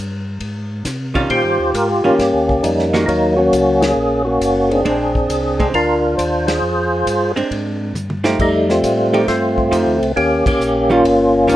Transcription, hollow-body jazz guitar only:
1.14 1.71 D#3 medium
1.14 1.71 G3 medium
1.14 1.71 C#4 medium
1.14 1.71 F4 medium
2.04 2.17 D#3 medium
2.04 2.17 G3 soft
2.04 2.17 C#4 medium
2.04 2.18 F4 medium
2.93 3.06 D#3 medium
2.93 3.06 A#3 medium
2.93 3.06 C#4 medium
2.93 3.06 F#4 medium
4.85 5.12 G#3 soft
4.85 5.12 C4 medium
4.85 5.12 D4 medium
5.60 5.72 G#3 medium
5.60 5.72 C4 medium
5.60 5.73 D4 medium
7.36 7.92 G#3 medium
7.36 7.92 C4 medium
7.36 7.92 D4 medium
8.24 8.37 F3 medium
8.24 8.37 A3 medium
8.24 8.37 D#4 medium
8.24 8.38 G4 medium
9.14 9.26 F3 soft
9.14 9.26 A3 medium
9.14 9.26 D#4 medium
9.14 9.26 G4 medium
9.71 9.98 F3 soft
9.71 9.98 A3 soft
9.71 9.98 D#4 soft
9.71 9.98 G4 soft
10.90 11.02 D#3 medium
10.90 11.03 G3 medium
10.90 11.03 C#4 medium
10.90 11.03 F4 medium
11.48 11.55 D#3 medium
11.48 11.55 G3 medium
11.48 11.55 C#4 medium
11.48 11.55 F4 medium

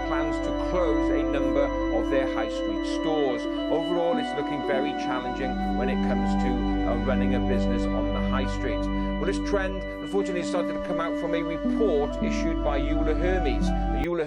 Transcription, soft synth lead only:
0.05 0.45 E5 loud
0.43 1.24 D5 loud
1.22 2.71 C5 medium
2.69 2.78 E5 medium
2.77 3.59 D5 loud
3.58 3.98 E5 loud
3.96 5.94 F#5 loud
5.92 6.73 G5 loud
6.71 7.47 F#5 loud
7.51 9.00 D5 medium
10.19 12.12 D5 medium
12.10 13.28 E5 loud
13.27 13.68 F#5 loud
13.67 14.04 G5 loud

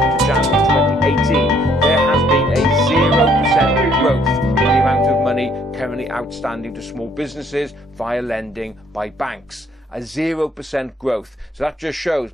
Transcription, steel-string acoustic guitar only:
0.00 0.66 E3 medium
0.00 0.51 G3 soft
0.00 0.18 C4 medium
0.20 0.66 C4 medium
0.37 0.67 G2 medium
0.37 0.69 E4 medium
0.52 0.84 G3 soft
0.69 1.33 G2 medium
0.69 1.17 D4 medium
0.86 1.50 B3 medium
1.02 1.66 D3 medium
1.18 1.64 D4 medium
1.34 1.64 G2 medium
1.34 1.64 G4 medium
1.51 1.64 B3 medium
1.67 2.62 F2 medium
1.67 2.15 C4 medium
1.84 2.46 A3 medium
1.98 2.61 F3 medium
2.17 2.62 C4 medium
2.30 2.61 C3 medium
2.30 2.61 F4 medium
2.47 2.55 G3 soft
2.55 2.63 A3 soft
2.63 3.12 G2 medium
2.63 3.59 D4 soft
2.78 3.58 B3 medium
2.96 3.60 D3 medium
3.13 3.29 G2 medium
3.31 3.45 A2 medium
3.45 3.60 B2 medium
3.60 3.93 C3 medium
3.60 3.93 E3 medium
3.60 3.76 G3 soft
3.60 4.59 E4 medium
3.60 muted steel-string acoustic guitar stroke soft
3.77 4.80 G3 soft
3.95 4.57 E3 medium
4.09 muted steel-string acoustic guitar stroke soft
4.26 4.42 B2 soft
4.43 4.59 A2 medium
4.60 9.50 G2 soft
4.70 9.60 D3 soft
4.80 9.71 B3 soft
4.90 9.81 D4 soft
5.00 9.91 G4 soft

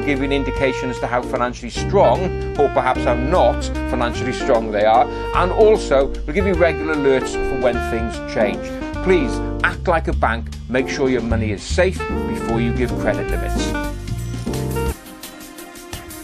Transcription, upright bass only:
0.00 0.52 G1 medium
0.56 1.72 A#1 medium
1.76 2.52 C2 medium
2.55 2.92 A#1 medium
2.95 4.11 C2 medium
4.15 5.31 G1 medium
5.34 6.36 G1 medium
6.40 6.53 E2 medium
6.54 7.69 D#2 medium
7.73 8.75 D2 medium
8.80 muted upright bass stroke soft
8.93 9.68 G1 medium
9.72 10.09 C2 medium
10.12 11.27 D2 medium
11.31 11.55 G2 medium
11.57 muted upright bass stroke soft
11.70 12.09 D#2 medium
12.10 12.48 D2 medium
12.49 12.88 C2 medium
12.89 13.27 A#1 medium
13.29 13.67 A1 medium
13.68 14.07 G1 medium
14.08 14.46 A#1 medium
14.47 14.86 C2 medium
14.87 14.93 D2 medium

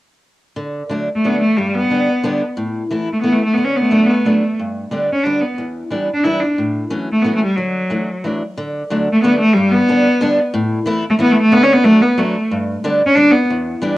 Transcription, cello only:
1.15 1.27 A3 medium
1.26 1.41 B3 medium
1.41 1.58 A3 medium
1.57 1.76 G3 medium
1.74 2.41 B3 medium
3.13 3.21 A3 medium
3.22 3.34 B3 medium
3.33 3.44 A3 medium
3.44 3.55 A3 medium
3.54 3.66 B3 medium
3.64 3.78 C#4 medium
3.76 3.82 B3 medium
3.81 3.83 A3 medium
3.81 3.88 B3 medium
3.86 4.07 A3 medium
4.06 4.23 B3 medium
4.22 4.57 A3 medium
5.13 5.26 C#4 medium
5.24 5.43 D4 medium
5.41 5.58 B3 medium
6.14 6.26 D4 medium
6.24 6.42 E4 medium
6.40 6.57 D4 medium
7.12 7.24 A3 medium
7.22 7.34 B3 medium
7.35 7.44 A3 medium
7.45 7.57 G3 medium
7.56 8.23 F#3 medium
9.13 9.23 A3 medium
9.23 9.39 B3 medium
9.39 9.55 A3 medium
9.53 9.73 G3 medium
9.72 10.38 B3 medium
11.10 11.15 A3 medium
11.22 11.33 B3 medium
11.32 11.41 A3 medium
11.42 11.54 A3 loud
11.52 11.65 B3 loud
11.63 11.75 C#4 medium
11.73 11.86 B3 medium
11.84 12.04 A3 loud
12.02 12.20 B3 medium
12.18 12.51 A3 medium
13.07 13.17 C#4 medium
13.15 13.33 D4 medium
13.32 13.49 B3 medium

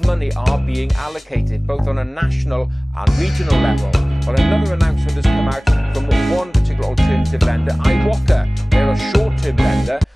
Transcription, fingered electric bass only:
0.04 0.44 G#1 medium
0.47 0.87 C2 medium
1.35 1.74 G#1 medium
1.78 2.03 G#1 medium
2.22 3.04 C2 medium
3.08 3.48 C#2 loud
3.51 3.91 C2 medium
3.95 4.34 C#2 medium
4.39 4.78 D#2 medium
4.82 5.21 C#2 loud
5.25 5.50 A1 medium
5.69 6.35 G#1 medium
6.55 6.95 G#1 medium
6.99 7.38 D#2 medium
7.42 7.82 D#2 medium
7.86 8.25 C2 medium
8.29 8.69 G#1 medium
8.73 8.97 G#1 loud
9.16 9.55 C2 loud
9.59 9.84 C2 medium

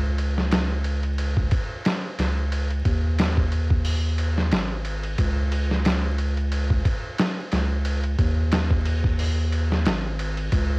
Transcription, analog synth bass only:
0.00 1.49 C#2 loud
2.19 2.83 C#2 medium
2.86 4.54 D#2 loud
4.52 5.16 G#1 loud
5.19 6.83 C#2 loud
7.53 8.16 C#2 loud
8.19 9.88 D#2 loud
9.86 10.50 G#1 loud
10.52 10.79 C#2 loud

